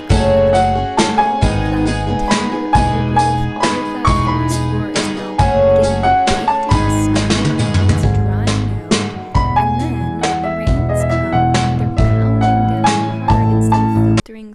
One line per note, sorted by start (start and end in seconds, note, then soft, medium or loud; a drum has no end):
0.00 0.10 B3 soft
0.00 0.10 D#4 medium
0.09 0.82 F#1 medium
0.09 0.54 F#3 medium
0.09 0.52 A3 loud
0.09 0.53 C#4 medium
0.09 0.54 F#4 loud
0.09 0.56 G#4 medium
0.09 kick loud
0.09 closed hi-hat medium
0.09 tambourine medium
0.53 0.76 A3 medium
0.53 0.76 C#4 medium
0.53 0.76 F#4 medium
0.53 0.74 G#4 medium
0.53 0.99 F#5 medium
0.53 closed hi-hat medium
0.53 tambourine medium
0.66 tambourine soft
0.75 0.98 C#4 soft
0.75 0.98 F#4 soft
0.75 0.98 G#4 medium
0.97 1.20 A3 medium
0.97 1.20 C#4 medium
0.97 1.19 F#4 medium
0.97 1.17 G#4 medium
0.97 1.18 A5 medium
0.97 snare medium
0.97 tambourine medium
1.18 1.42 C#4 soft
1.18 1.42 F#4 soft
1.18 1.42 G#4 medium
1.18 2.33 G#5 loud
1.18 tambourine soft
1.41 2.15 G#1 medium
1.41 1.86 G#2 medium
1.41 1.86 D#3 medium
1.41 1.85 G#3 medium
1.41 1.86 B3 medium
1.41 1.87 D#4 medium
1.41 1.87 G#4 medium
1.41 kick loud
1.41 closed hi-hat medium
1.41 tambourine medium
1.65 tambourine soft
1.76 tambourine soft
1.85 2.08 G#3 medium
1.85 2.08 B3 medium
1.85 2.07 D#4 medium
1.85 2.06 G#4 medium
1.85 closed hi-hat medium
1.85 tambourine medium
2.07 2.28 G#3 soft
2.07 2.29 B3 soft
2.07 2.30 D#4 medium
2.07 2.30 G#4 medium
2.21 tambourine soft
2.28 2.52 G#3 medium
2.28 2.53 B3 medium
2.28 2.52 D#4 medium
2.28 2.75 B5 medium
2.28 snare medium
2.28 closed hi-hat medium
2.28 tambourine medium
2.32 2.51 G#4 medium
2.42 tambourine soft
2.52 2.74 G#3 soft
2.52 2.74 B3 soft
2.52 2.75 D#4 soft
2.52 2.74 G#4 soft
2.73 3.47 E1 medium
2.73 3.19 E3 medium
2.73 3.18 G#3 medium
2.73 3.18 B3 medium
2.73 3.19 D#4 medium
2.73 3.21 G#4 medium
2.73 3.15 G#5 medium
2.73 kick loud
2.73 closed hi-hat medium
2.73 tambourine medium
3.16 3.62 G#3 medium
3.16 3.62 B3 medium
3.16 3.63 D#4 medium
3.16 3.63 G#5 medium
3.16 closed hi-hat medium
3.16 tambourine medium
3.21 3.64 G#4 medium
3.31 tambourine soft
3.60 4.07 G#3 medium
3.60 4.06 B3 medium
3.60 4.07 D#4 medium
3.60 4.07 B5 medium
3.60 snare medium
3.60 closed hi-hat medium
3.60 tambourine loud
3.65 4.08 G#4 medium
3.75 tambourine soft
3.85 tambourine soft
4.05 4.79 E1 medium
4.05 4.51 E3 medium
4.05 4.50 G#3 medium
4.05 4.50 B3 medium
4.05 4.51 D#4 medium
4.05 4.29 C#6 loud
4.05 kick loud
4.05 closed hi-hat medium
4.05 tambourine medium
4.09 4.53 G#4 medium
4.26 5.12 B5 medium
4.50 4.93 G#3 medium
4.50 4.94 B3 medium
4.50 4.95 D#4 medium
4.50 4.96 G#4 medium
4.50 closed hi-hat medium
4.50 tambourine medium
4.62 tambourine soft
4.94 5.17 G#3 medium
4.94 5.17 B3 medium
4.94 5.17 D#4 medium
4.94 5.15 G#4 medium
4.94 snare medium
4.94 closed hi-hat medium
4.94 tambourine medium
5.06 tambourine soft
5.17 5.40 B3 soft
5.17 5.40 D#4 medium
5.17 5.39 G#4 medium
5.17 tambourine soft
5.38 6.11 F#1 medium
5.38 5.83 F#3 medium
5.38 5.81 A3 medium
5.38 5.82 C#4 medium
5.38 5.83 F#4 medium
5.38 5.84 G#4 medium
5.38 6.07 G#5 medium
5.38 kick loud
5.38 closed hi-hat medium
5.38 tambourine medium
5.82 6.05 A3 medium
5.82 6.05 C#4 medium
5.82 6.04 F#4 medium
5.82 6.03 G#4 medium
5.82 closed hi-hat medium
5.82 tambourine medium
6.03 6.26 C#4 soft
6.03 6.27 F#4 medium
6.03 6.27 G#4 soft
6.03 6.50 F#5 loud
6.26 6.71 A3 medium
6.26 6.71 C#4 medium
6.26 6.72 F#4 medium
6.26 6.72 G#4 medium
6.26 snare medium
6.26 closed hi-hat medium
6.26 tambourine medium
6.38 tambourine soft
6.47 6.71 A5 loud
6.47 tambourine soft
6.69 7.43 G#1 medium
6.69 7.15 G#2 medium
6.69 7.15 D#3 medium
6.69 7.13 G#3 medium
6.69 7.14 B3 medium
6.69 7.15 D#4 medium
6.69 7.16 G#4 medium
6.69 7.54 B5 medium
6.69 kick loud
6.69 closed hi-hat medium
6.69 tambourine medium
7.14 7.37 G#3 medium
7.14 7.37 B3 medium
7.14 7.36 D#4 medium
7.14 7.35 G#4 medium
7.14 snare medium
7.14 tambourine medium
7.30 snare medium
7.36 7.57 G#3 soft
7.36 7.58 B3 soft
7.36 7.59 D#4 medium
7.36 7.59 G#4 medium
7.45 high tom medium
7.58 7.81 G#3 medium
7.58 7.80 B3 medium
7.58 7.80 D#4 medium
7.58 7.78 G#4 medium
7.58 mid tom medium
7.58 tambourine loud
7.70 tambourine soft
7.74 mid tom loud
7.80 8.04 G#3 soft
7.80 8.03 B3 soft
7.80 8.03 D#4 medium
7.80 8.02 G#4 medium
7.80 tambourine soft
7.89 floor tom medium
7.89 tambourine soft
8.03 8.75 G#1 medium
8.03 8.90 G#2 medium
8.03 8.47 G#4 medium
8.03 kick medium
8.03 closed hi-hat soft
8.26 9.33 D#4 medium
8.47 8.69 G#4 medium
8.47 snare medium
8.47 closed hi-hat soft
8.70 9.33 G#4 medium
8.91 9.13 G#2 medium
8.91 snare medium
8.91 closed hi-hat soft
9.13 9.35 F#2 medium
9.35 10.07 E1 medium
9.35 10.65 E2 medium
9.35 10.65 B3 medium
9.35 9.58 B5 medium
9.35 kick medium
9.35 closed hi-hat medium
9.56 10.44 G#4 medium
9.56 10.25 G#5 medium
9.79 11.11 E4 medium
9.79 closed hi-hat medium
10.00 11.33 E3 medium
10.21 10.45 F#5 medium
10.21 snare medium
10.21 closed hi-hat soft
10.43 10.65 G#4 medium
10.43 10.90 E5 medium
10.66 11.21 E1 medium
10.66 11.55 E2 medium
10.66 11.96 B3 medium
10.66 kick medium
10.66 closed hi-hat soft
10.89 11.96 G#4 medium
10.89 11.00 D#5 medium
11.00 11.08 E5 medium
11.10 12.22 E4 soft
11.10 11.33 E5 medium
11.10 closed hi-hat soft
11.32 11.87 E1 medium
11.32 12.64 E3 medium
11.32 11.73 F#5 medium
11.54 11.77 F#2 medium
11.54 snare medium
11.77 11.99 G#2 medium
11.97 12.70 A1 medium
11.97 13.28 A2 medium
11.97 13.28 A3 medium
11.97 12.43 E5 medium
11.97 kick medium
11.97 closed hi-hat soft
12.22 13.07 E4 medium
12.41 13.28 C#4 medium
12.41 12.87 F#5 medium
12.41 closed hi-hat soft
12.64 13.27 E3 medium
12.84 13.30 G#5 medium
12.84 snare medium
12.84 closed hi-hat soft
13.09 13.51 E4 medium
13.28 13.84 A1 medium
13.28 14.20 A2 medium
13.28 14.20 A3 medium
13.28 13.70 A5 medium
13.28 kick loud
13.28 closed hi-hat soft
13.52 14.20 E4 medium
13.72 14.20 C#4 medium
13.72 14.20 A5 medium
13.72 closed hi-hat medium
13.95 14.14 A1 medium
13.95 14.20 E3 medium